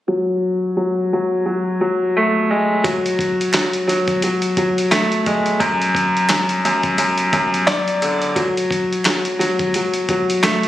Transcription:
0.08 upright piano F#3
0.77 upright piano F#3
1.13 upright piano F#3
1.46 upright piano F#3
1.81 upright piano F#3
2.17 upright piano A3
2.50 upright piano G#3
2.84 upright piano F#3, kick, closed hi-hat
3.06 closed hi-hat
3.19 kick, closed hi-hat
3.41 closed hi-hat
3.53 upright piano F#3, finger snap, snare, clap, closed hi-hat
3.73 closed hi-hat
3.87 upright piano F#3, snare, closed hi-hat
4.08 kick, closed hi-hat
4.22 upright piano F#3, closed hi-hat
4.42 closed hi-hat
4.57 upright piano F#3, kick, closed hi-hat
4.78 closed hi-hat
4.91 upright piano A3, finger snap, snare, clap, closed hi-hat
5.12 closed hi-hat
5.26 upright piano G#3, kick, closed hi-hat
5.46 closed hi-hat
5.60 upright piano F#2, kick, closed hi-hat
5.82 closed hi-hat
5.95 kick, closed hi-hat
6.17 closed hi-hat
6.29 upright piano F#2, finger snap, snare, clap, closed hi-hat
6.49 closed hi-hat
6.65 upright piano F#2, closed hi-hat
6.83 kick, closed hi-hat
6.98 upright piano F#2, closed hi-hat
7.18 closed hi-hat
7.33 upright piano F#2, kick, closed hi-hat
7.54 closed hi-hat
7.67 upright piano D5, finger snap, snare, clap, closed hi-hat
7.88 closed hi-hat
8.02 upright piano D3, closed hi-hat
8.22 closed hi-hat
8.36 upright piano F#3, kick, closed hi-hat
8.57 closed hi-hat
8.71 kick, closed hi-hat
8.93 closed hi-hat
9.04 upright piano F#3, finger snap, snare, clap, closed hi-hat
9.25 closed hi-hat
9.39 upright piano F#3, snare, closed hi-hat
9.59 kick, closed hi-hat
9.74 upright piano F#3, closed hi-hat
9.94 closed hi-hat
10.09 upright piano F#3, kick, closed hi-hat
10.30 closed hi-hat
10.43 upright piano A3, finger snap, snare, clap, closed hi-hat
10.63 closed hi-hat

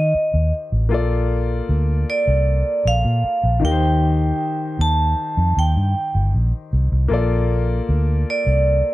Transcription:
Already playing: fingered electric bass D#3, grand piano D#3 D#4 G4 C5, vibraphone D#5
0.15 muted fingered electric bass stroke
0.34 fingered electric bass D#2
0.72 fingered electric bass A1
0.89 fingered electric bass A#1, grand piano A#3 F4 A4
0.94 grand piano D5
1.69 fingered electric bass D2
2.10 vibraphone D5
2.27 fingered electric bass C2
2.85 fingered electric bass A#1, vibraphone F5
3.05 fingered electric bass A#2
3.24 muted fingered electric bass stroke
3.44 fingered electric bass A#1
3.60 fingered electric bass D#2, grand piano D#3 D#4 G4
3.65 grand piano A#4, vibraphone G5
3.71 grand piano C5
4.79 fingered electric bass D#2, vibraphone A5
5.37 fingered electric bass F2
5.57 fingered electric bass D#2, vibraphone G5
5.76 fingered electric bass G2
6.15 fingered electric bass G1
6.34 fingered electric bass A#1
6.73 fingered electric bass C2
6.92 fingered electric bass C2
7.08 fingered electric bass A#1, grand piano A#3 F4 A4
7.14 grand piano D5
7.89 fingered electric bass D2
8.30 vibraphone D5
8.47 fingered electric bass C2

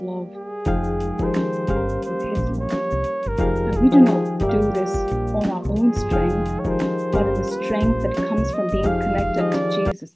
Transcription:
Already playing: reed electric piano G3 G4 A#4 D5 F5, clean electric guitar A#3 G4
0.35 muted trumpet G#4
0.65 fretless electric bass F1, analog synth pad D#3 G#3 G5, reed electric piano F3 D#4 G#4 F5 G5, kick, closed hi-hat, shaker
0.84 shaker
1.00 closed hi-hat, shaker
1.18 reed electric piano F3 D#4 G4 G#4 A#4, kick, shaker
1.23 muted trumpet C5
1.34 finger snap, snare, clap, closed hi-hat, shaker
1.53 shaker
1.67 fretless electric bass G1, analog synth pad F3 A#3 G4, reed electric piano G3 C#4 G4 G#4 F5, kick, closed hi-hat, shaker
1.76 reed electric piano A#4
1.89 shaker
2.02 muted trumpet C5, closed hi-hat, shaker
2.20 shaker
2.24 muted fretless electric bass stroke
2.35 fretless electric bass A#1, kick, closed hi-hat, shaker
2.54 shaker
2.60 muted trumpet C#5
2.69 finger snap, muted fretless electric bass stroke, snare, clap, closed hi-hat, shaker
2.91 fretless electric bass C2, shaker
3.04 closed hi-hat, shaker
3.23 fretless electric bass G1, closed hi-hat, shaker
3.28 muted trumpet A#4
3.37 fretless electric bass F1, analog synth pad D#3 G#3 F4, reed electric piano F3 D#4 G4 G#4 F5, kick, closed hi-hat, shaker
3.56 shaker
3.73 muted trumpet G#4, kick, closed hi-hat, shaker
3.91 reed electric piano F3 D#4 G#4 G5 G#5, shaker
4.06 finger snap, snare, clap, closed hi-hat, shaker
4.25 shaker
4.37 analog synth pad F3 A#3, reed electric piano G3 G4, muted trumpet G#4, kick, closed hi-hat, shaker
4.42 fretless electric bass G1, muted trumpet G4, reed electric piano A#4 D5 E5
4.49 reed electric piano F5
4.62 shaker
4.75 closed hi-hat, shaker
4.93 muted fretless electric bass stroke, kick, shaker
5.08 fretless electric bass A#1, closed hi-hat, shaker
5.27 shaker
5.41 finger snap, snare, clap, closed hi-hat, shaker
5.46 muted fretless electric bass stroke
5.64 fretless electric bass C2, shaker
5.76 closed hi-hat, shaker
5.81 muted trumpet G#4
5.95 fretless electric bass G1, kick, closed hi-hat, shaker
6.10 fretless electric bass F1, analog synth pad D#3 G#3, reed electric piano F3 D#4 G#4 F5 G5, kick, closed hi-hat, shaker
6.29 shaker
6.46 closed hi-hat, shaker
6.59 muted trumpet C#5
6.64 reed electric piano F3 D#4 G4 G#4 A#4, kick, shaker
6.69 muted trumpet C5
6.79 finger snap, snare, clap, closed hi-hat, shaker
6.99 shaker
7.13 fretless electric bass G1, analog synth pad F3 A#3, reed electric piano G3 C#4 G4 A#4 F5, kick, closed hi-hat, shaker
7.35 shaker
7.48 muted trumpet C5, closed hi-hat, shaker
7.66 muted fretless electric bass stroke, shaker
7.81 fretless electric bass A#1, kick, closed hi-hat, shaker
8.00 shaker
8.05 muted trumpet C#5
8.14 finger snap, muted fretless electric bass stroke, snare, clap, closed hi-hat, shaker
8.37 fretless electric bass C2, shaker
8.49 closed hi-hat, shaker
8.54 muted trumpet D#5
8.69 fretless electric bass G1, closed hi-hat, shaker
8.83 fretless electric bass F1, analog synth pad D#3 G#3, reed electric piano F3 D#4 G4 G#4 F5, kick, closed hi-hat, shaker
8.87 muted trumpet F5
9.02 shaker
9.18 kick, closed hi-hat, shaker
9.36 reed electric piano F3 D#4 G4 G#4 F5, closed hi-hat, shaker
9.40 muted trumpet D#5
9.52 muted trumpet D5, finger snap, snare, clap, closed hi-hat, shaker
9.70 shaker
9.85 fretless electric bass G1, analog synth pad F3 A#3 F4, reed electric piano G3 G4 A#4 D5 F5, kick, closed hi-hat, shaker

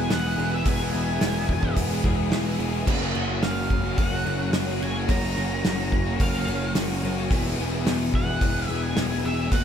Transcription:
Already playing: overdriven electric guitar E2 E3 G#3 B3 E4 G#4, twelve-string acoustic guitar B3, string machine B4 E5 G#5 D#6
0.00 lead electric guitar G#5
0.10 picked electric bass E1, overdriven electric guitar E2 B2 E3 G#3 B3 E4, lead electric guitar F#5, snare, open hi-hat
0.15 overdriven electric guitar G#4
0.25 overdriven electric guitar E3 G#3 B3 E4 G#4
0.38 picked electric bass E1, overdriven electric guitar E3 G#3 B3 E4 G#4
0.52 overdriven electric guitar E3 G#3 B3 E4 G#4, lead electric guitar E5
0.65 picked electric bass E1, overdriven electric guitar E2 B2 E3 G#3 B3 E4 G#4, lead electric guitar G#5, kick, open hi-hat
0.79 overdriven electric guitar B3 E4 G#4
0.93 picked electric bass E1, overdriven electric guitar E3 G#3 B3 E4 G#4
1.21 picked electric bass E1, overdriven electric guitar E2 B2 E3 G#3 B3 E4 G#4, snare, open hi-hat
1.34 overdriven electric guitar E3 G#3 B3 G#4
1.49 muted overdriven electric guitar stroke, kick
1.62 overdriven electric guitar E3 G#3 B3 E4 G#4, kick
1.75 picked electric bass E1, overdriven electric guitar E3 G#3 B3 G#4, kick, open hi-hat
1.89 overdriven electric guitar E3 G#3 B3 E4 G#4
2.03 picked electric bass E1, overdriven electric guitar E3 B3 E4 G#4, kick
2.31 picked electric bass E1, overdriven electric guitar E2 B2 E3 G#3 B3 E4 G#4, snare, open hi-hat
2.45 overdriven electric guitar E3 G#3 B3 E4 G#4
2.58 picked electric bass E1, overdriven electric guitar E3 G#3 B3 E4 G#4
2.72 overdriven electric guitar G#3 B3 E4 G#4
2.76 overdriven electric guitar E3
2.85 picked electric bass F#1, overdriven electric guitar F#2 C#3 F#3 A#3 C#4 F#4, string machine F#4 A#4 C#5 C#6, kick, crash
3.00 overdriven electric guitar A#3 C#4 F#4
3.14 picked electric bass F#1, overdriven electric guitar F#3 A#3 C#4 F#4
3.42 picked electric bass F#1, overdriven electric guitar F#2 C#3 F#3 A#3 C#4 F#4, lead electric guitar F5, snare, open hi-hat
3.56 overdriven electric guitar F#3 A#3 C#4 F#4
3.70 twelve-string acoustic guitar A#3, muted overdriven electric guitar stroke, kick
3.84 overdriven electric guitar F#3 A#3 C#4 F#4
3.98 picked electric bass F#1, overdriven electric guitar F#3 A#3 C#4 F#4, lead electric guitar F#5, kick, open hi-hat
4.11 overdriven electric guitar F#3 A#3 C#4 F#4
4.25 picked electric bass F#1, overdriven electric guitar F#3 A#3 C#4 F#4
4.53 picked electric bass F#1, overdriven electric guitar F#2 C#3 F#3 A#3 C#4, snare, open hi-hat
4.57 overdriven electric guitar F#4
4.67 overdriven electric guitar A#3 C#4 F#4
4.71 overdriven electric guitar F#3
4.80 picked electric bass F#1, overdriven electric guitar F#3 A#3 C#4 F#4, lead electric guitar G#5
4.95 overdriven electric guitar F#3 A#3 C#4 F#4
5.08 picked electric bass F#1, overdriven electric guitar F#2 C#3 F#3 A#3 C#4 F#4, lead electric guitar A#5, kick, open hi-hat
5.23 overdriven electric guitar A#3 C#4 F#4
5.35 picked electric bass F#1, overdriven electric guitar F#3 A#3 C#4
5.39 overdriven electric guitar F#4
5.63 picked electric bass F#1, overdriven electric guitar F#2 C#3 F#3 A#3 C#4, snare, open hi-hat
5.67 overdriven electric guitar F#4
5.78 overdriven electric guitar F#3 A#3 C#4 F#4
5.92 twelve-string acoustic guitar A#3, muted overdriven electric guitar stroke, kick
6.05 overdriven electric guitar F#3 A#3 C#4 F#4
6.18 picked electric bass F#1, overdriven electric guitar F#3 A#3 C#4 F#4, lead electric guitar F5, kick, open hi-hat
6.33 overdriven electric guitar F#3 A#3 C#4 F#4
6.48 picked electric bass F#1, overdriven electric guitar F#3 A#3 C#4 F#4
6.74 picked electric bass F#1, overdriven electric guitar F#2 C#3 F#3 A#3 C#4 F#4, snare, open hi-hat
6.88 overdriven electric guitar F#3 A#3 C#4 F#4
7.02 picked electric bass F#1, overdriven electric guitar F#3 A#3 C#4 F#4
7.16 overdriven electric guitar F#3 A#3 C#4 F#4
7.29 picked electric bass E1, overdriven electric guitar E2 B2 E3 G#3 B3 E4 G#4, string machine B4 E5 G#5 D#6, kick, open hi-hat
7.46 overdriven electric guitar B3 E4 G#4
7.57 picked electric bass E1, overdriven electric guitar E3 G#3 B3 G#4
7.61 overdriven electric guitar E4
7.85 picked electric bass E1, overdriven electric guitar E2 B2 E3 G#3 B3 E4 G#4, snare, open hi-hat
7.98 overdriven electric guitar G#3 B3 G#4
8.02 overdriven electric guitar E3
8.14 lead electric guitar F#5, muted overdriven electric guitar stroke, kick
8.27 overdriven electric guitar E3 G#3 B3 E4 G#4
8.40 picked electric bass E1, overdriven electric guitar E3 G#3 B3, kick, open hi-hat
8.44 overdriven electric guitar G#4
8.54 overdriven electric guitar E3 G#3 B3 E4 G#4
8.68 picked electric bass E1, overdriven electric guitar E3 B3 E4 G#4, lead electric guitar E5
8.83 lead electric guitar G#5
8.94 picked electric bass E1, overdriven electric guitar E2 B2 E3 G#3 B3 G#4, snare, open hi-hat
8.99 overdriven electric guitar E4
9.09 overdriven electric guitar E3 G#3 B3 E4 G#4
9.23 picked electric bass E1, overdriven electric guitar E3 G#3 B3 E4 G#4, lead electric guitar E5
9.37 overdriven electric guitar E3 G#3 B3 E4 G#4
9.51 picked electric bass F#1, overdriven electric guitar F#2 C#3 F#3 A#3 C#4 F#4, string machine A#4 C#5 F#5 C#6, lead electric guitar F#5, kick, open hi-hat

